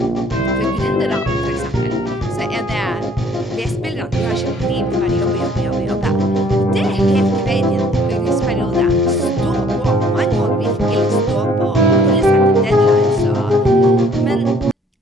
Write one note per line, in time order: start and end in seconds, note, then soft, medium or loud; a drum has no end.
0.00 0.23 A#1 medium
0.00 0.27 F4 medium
0.15 0.20 G3 medium
0.15 0.20 C#4 medium
0.15 0.21 G4 medium
0.15 snare medium
0.31 0.71 C2 medium
0.31 0.75 E4 medium
0.31 0.60 C5 loud
0.31 concert bass drum medium
0.31 snare medium
0.31 crash soft
0.47 0.52 G3 medium
0.47 0.52 C4 medium
0.47 0.52 E4 medium
0.47 snare medium
0.62 0.68 G3 medium
0.62 0.68 C4 medium
0.62 0.68 E4 medium
0.62 0.78 C#5 medium
0.62 snare soft
0.78 1.18 G1 medium
0.78 1.23 G4 medium
0.78 1.10 C5 medium
0.78 concert bass drum medium
0.78 snare medium
0.94 1.00 G3 medium
0.94 1.00 C4 medium
0.94 1.00 E4 medium
1.10 1.16 G3 medium
1.10 1.16 C4 medium
1.10 1.16 E4 medium
1.10 1.25 E5 loud
1.10 snare soft
1.25 1.66 C#2 medium
1.25 1.61 F4 medium
1.25 1.55 C#5 medium
1.25 concert bass drum medium
1.25 snare medium
1.42 1.48 F3 medium
1.42 1.48 G#3 medium
1.42 1.48 F4 medium
1.58 1.64 F3 soft
1.58 1.64 G#3 medium
1.58 1.64 F4 medium
1.58 1.65 C5 medium
1.74 2.13 A#1 medium
1.74 2.23 G4 medium
1.74 2.04 A#4 medium
1.74 concert bass drum medium
1.74 snare medium
1.90 1.96 G3 medium
1.90 1.96 C4 soft
1.90 1.96 E4 medium
1.90 snare soft
2.06 2.12 G3 soft
2.06 2.12 C4 soft
2.06 2.12 E4 medium
2.06 2.21 G4 medium
2.06 snare medium
2.21 2.61 G#1 medium
2.21 2.66 F4 medium
2.21 3.61 G#4 medium
2.21 concert bass drum medium
2.21 snare medium
2.37 2.44 G#3 medium
2.37 2.44 C4 soft
2.37 2.44 F4 soft
2.37 snare soft
2.53 2.60 G#3 soft
2.53 2.60 C4 soft
2.53 2.60 F4 soft
2.53 snare soft
2.69 3.09 G#1 medium
2.69 2.84 C4 medium
2.69 concert bass drum medium
2.69 snare medium
2.86 2.91 G#3 soft
2.86 2.92 C4 soft
2.86 2.91 F4 soft
3.01 3.07 G#3 soft
3.01 3.07 C4 soft
3.01 3.08 C#4 medium
3.01 3.07 F4 soft
3.01 snare medium
3.17 3.57 G#1 medium
3.17 3.31 C4 medium
3.17 concert bass drum medium
3.17 snare medium
3.33 3.39 G#3 medium
3.33 3.39 C4 soft
3.33 3.39 F4 soft
3.49 3.55 G#3 soft
3.49 3.55 C4 soft
3.49 3.93 F4 medium
3.49 3.55 F4 soft
3.65 4.04 G#1 medium
3.65 concert bass drum medium
3.65 snare medium
3.81 3.87 G#3 soft
3.81 3.87 C4 soft
3.81 3.87 F4 soft
3.97 4.03 G#3 soft
3.97 4.03 C4 soft
3.97 4.04 C#4 medium
3.97 4.03 F4 soft
4.12 4.52 F2 medium
4.12 4.58 F3 medium
4.12 4.27 C4 medium
4.12 concert bass drum medium
4.12 snare medium
4.12 crash medium
4.29 4.35 G#3 medium
4.29 4.35 C4 medium
4.29 4.35 F4 medium
4.29 4.34 C5 medium
4.29 snare soft
4.44 4.50 G#3 medium
4.44 4.50 C4 medium
4.44 4.51 C#4 medium
4.44 4.50 F4 medium
4.44 4.51 C5 soft
4.44 snare medium
4.60 5.00 C2 medium
4.60 6.04 G#3 medium
4.60 4.90 C4 medium
4.60 concert bass drum medium
4.60 snare medium
4.76 4.82 G#3 medium
4.76 4.82 C4 medium
4.76 4.82 F4 medium
4.76 4.82 C5 soft
4.91 4.98 G#3 medium
4.91 4.98 C4 medium
4.91 5.36 F4 medium
4.91 4.98 F4 medium
4.91 4.98 C5 medium
4.91 snare medium
5.08 5.48 F2 medium
5.08 concert bass drum medium
5.08 snare medium
5.24 5.30 G#3 medium
5.24 5.30 C4 medium
5.24 5.30 F4 medium
5.24 5.30 C5 medium
5.39 5.45 G#3 medium
5.39 5.45 C4 medium
5.39 5.46 C#4 medium
5.39 5.45 F4 medium
5.39 5.45 C5 medium
5.55 5.95 C2 medium
5.55 5.88 C4 medium
5.55 concert bass drum medium
5.55 snare medium
5.71 5.77 G#3 medium
5.71 5.77 C4 medium
5.71 5.77 F4 medium
5.71 5.77 C5 medium
5.71 snare soft
5.86 6.02 G#3 medium
5.86 5.93 G#3 medium
5.86 5.93 C4 medium
5.86 5.93 F4 medium
5.86 5.93 C5 medium
5.86 snare soft
6.02 6.43 G2 medium
6.02 7.42 G3 medium
6.02 6.17 A#3 medium
6.02 concert bass drum medium
6.02 snare medium
6.19 6.25 G3 medium
6.19 6.25 C4 medium
6.19 6.25 E4 medium
6.19 6.25 C5 medium
6.19 snare medium
6.34 6.41 G3 medium
6.34 6.42 A#3 medium
6.34 6.41 C4 medium
6.34 6.41 E4 medium
6.34 6.40 C5 medium
6.34 snare medium
6.50 6.90 G2 medium
6.50 6.65 G3 medium
6.50 concert bass drum medium
6.50 snare medium
6.66 6.73 G3 medium
6.66 6.81 A#3 medium
6.66 6.73 C4 medium
6.66 6.73 E4 medium
6.66 6.73 C5 medium
6.82 6.88 G3 medium
6.82 6.90 G#3 medium
6.82 6.88 C4 medium
6.82 6.89 E4 medium
6.82 6.89 C5 medium
6.82 snare medium
6.98 7.38 G2 medium
6.98 7.28 G3 medium
6.98 concert bass drum medium
6.98 snare medium
7.14 7.20 G3 medium
7.14 7.20 C4 medium
7.14 7.20 E4 medium
7.14 7.21 C5 medium
7.30 7.36 G3 medium
7.30 7.45 A#3 medium
7.30 7.36 C4 medium
7.30 7.36 E4 medium
7.30 7.37 C5 medium
7.45 7.86 G2 medium
7.45 7.93 E3 medium
7.45 7.91 C4 medium
7.45 concert bass drum medium
7.45 snare medium
7.62 7.68 G3 medium
7.62 7.68 C4 medium
7.62 7.68 E4 medium
7.62 7.69 C5 medium
7.62 snare soft
7.78 7.84 G3 medium
7.78 7.84 C4 medium
7.78 7.84 E4 medium
7.78 7.84 C5 medium
7.78 snare medium
7.93 8.34 F2 medium
7.93 9.33 F3 medium
7.93 8.08 C4 medium
7.93 concert bass drum medium
7.93 snare medium
7.93 crash soft
8.09 8.16 G#3 medium
8.09 8.16 C4 medium
8.09 8.16 F4 medium
8.09 8.15 C5 medium
8.09 snare medium
8.25 8.32 G#3 medium
8.25 8.32 C4 medium
8.25 8.40 C#4 medium
8.25 8.32 F4 medium
8.25 8.32 C5 medium
8.25 snare medium
8.41 8.81 C2 medium
8.41 8.55 C4 loud
8.41 concert bass drum medium
8.41 snare medium
8.57 8.63 G#3 medium
8.57 8.63 C4 medium
8.57 8.63 F4 medium
8.57 8.63 C5 medium
8.73 8.79 G#3 medium
8.73 8.79 C4 medium
8.73 9.22 F4 loud
8.73 8.79 F4 medium
8.73 8.80 C5 medium
8.73 snare medium
8.89 9.29 F2 medium
8.89 concert bass drum medium
8.89 snare medium
9.05 9.11 G#3 medium
9.05 9.11 C4 medium
9.05 9.11 F4 medium
9.05 9.11 C5 medium
9.20 9.27 G#3 medium
9.20 9.27 C4 medium
9.20 9.38 C#4 medium
9.20 9.27 F4 medium
9.20 9.26 C5 medium
9.36 9.76 C2 medium
9.36 9.81 G#3 medium
9.36 9.68 C4 medium
9.36 concert bass drum medium
9.36 snare medium
9.53 9.59 G#3 medium
9.53 9.59 C4 medium
9.53 9.59 F4 medium
9.53 9.58 C5 medium
9.53 snare medium
9.68 9.76 G#3 medium
9.68 9.75 G#3 medium
9.68 9.74 C4 medium
9.68 9.74 F4 medium
9.68 9.74 C5 medium
9.68 snare medium
9.84 10.24 G#2 medium
9.84 10.76 F3 medium
9.84 10.14 C4 loud
9.84 concert bass drum medium
9.84 snare medium
10.00 10.06 G#3 medium
10.00 10.06 C4 medium
10.00 10.06 F4 medium
10.00 10.06 C5 medium
10.00 snare soft
10.16 10.22 G#3 medium
10.16 10.22 C4 medium
10.16 10.34 C4 medium
10.16 10.22 F4 medium
10.16 10.22 C5 medium
10.16 snare medium
10.32 10.72 G#2 medium
10.32 10.50 G#3 loud
10.32 concert bass drum medium
10.32 snare medium
10.48 10.54 G#3 medium
10.48 10.54 C4 medium
10.48 10.63 C4 medium
10.48 10.54 F4 medium
10.48 10.54 C5 medium
10.64 10.69 G#3 medium
10.64 10.71 A#3 loud
10.64 10.69 C4 medium
10.64 10.69 F4 medium
10.64 10.70 C5 medium
10.64 snare medium
10.79 11.19 G#2 medium
10.79 11.24 F3 medium
10.79 11.09 G#3 medium
10.79 concert bass drum medium
10.79 snare medium
10.95 11.01 G#3 medium
10.95 11.01 C4 medium
10.95 11.01 F4 medium
10.95 11.01 C5 medium
11.11 11.17 G#3 medium
11.11 11.28 A#3 medium
11.11 11.17 C4 medium
11.11 11.17 F4 medium
11.11 11.17 C5 medium
11.27 11.67 G#2 medium
11.27 11.62 G#3 medium
11.27 11.73 C4 loud
11.27 concert bass drum medium
11.27 snare medium
11.43 11.49 G#3 medium
11.43 11.49 C4 medium
11.43 11.49 F4 medium
11.43 11.49 C5 medium
11.59 11.65 G#3 medium
11.59 11.65 C4 medium
11.59 11.65 F4 medium
11.59 11.65 C5 medium
11.74 12.15 G2 medium
11.74 14.57 C3 medium
11.74 12.19 E4 loud
11.74 concert bass drum medium
11.74 snare medium
11.74 crash medium
11.91 11.97 A#3 medium
11.91 11.97 C4 medium
11.91 11.97 G4 medium
11.91 11.97 C5 medium
11.91 snare medium
12.07 12.13 A#3 medium
12.07 12.13 C4 medium
12.07 12.13 G4 medium
12.07 12.13 C5 medium
12.07 snare medium
12.22 12.62 G2 medium
12.22 12.52 G4 loud
12.22 concert bass drum medium
12.22 snare medium
12.39 12.45 A#3 medium
12.39 12.45 C4 medium
12.39 12.45 G4 medium
12.39 12.44 C5 medium
12.54 12.60 A#3 medium
12.54 12.61 C4 medium
12.54 12.61 G4 medium
12.54 12.61 A#4 loud
12.54 12.60 C5 medium
12.54 snare soft
12.69 13.10 G#2 medium
12.69 13.14 G#4 loud
12.69 concert bass drum medium
12.69 snare medium
12.86 12.92 G#3 medium
12.86 12.92 C4 medium
12.86 12.92 F4 medium
12.86 12.92 C5 medium
13.02 13.08 G#3 medium
13.02 13.08 C4 medium
13.02 13.08 F4 medium
13.02 13.08 C5 medium
13.18 13.58 G#2 medium
13.18 13.32 F4 loud
13.18 concert bass drum medium
13.18 snare medium
13.34 13.40 G#3 medium
13.34 13.40 C4 medium
13.34 13.40 F4 medium
13.34 13.40 C5 medium
13.34 snare soft
13.49 13.56 G#3 medium
13.49 13.56 C4 medium
13.49 13.56 F4 medium
13.49 13.64 G#4 loud
13.49 13.55 C5 medium
13.49 snare medium
13.65 14.05 A#2 medium
13.65 13.95 G4 loud
13.65 concert bass drum medium
13.65 snare medium
13.82 13.88 G3 medium
13.82 13.87 A#3 medium
13.82 13.87 G4 medium
13.82 13.88 C#5 medium
13.82 snare soft
13.97 14.03 G3 medium
13.97 14.03 A#3 medium
13.97 14.04 F4 medium
13.97 14.03 G4 medium
13.97 14.03 C#5 medium
13.97 snare medium
14.13 14.53 A#2 medium
14.13 14.28 D#4 medium
14.13 concert bass drum medium
14.13 snare medium
14.29 14.35 G3 medium
14.29 14.35 A#3 medium
14.29 14.35 G4 medium
14.29 14.35 C#5 medium
14.44 14.51 G3 medium
14.44 14.51 A#3 medium
14.44 14.52 C#4 medium
14.44 14.51 G4 medium
14.44 14.50 C#5 medium
14.44 snare medium
14.60 14.71 A#2 medium
14.60 14.71 C#3 medium
14.60 14.71 C#4 medium
14.60 concert bass drum medium
14.60 snare medium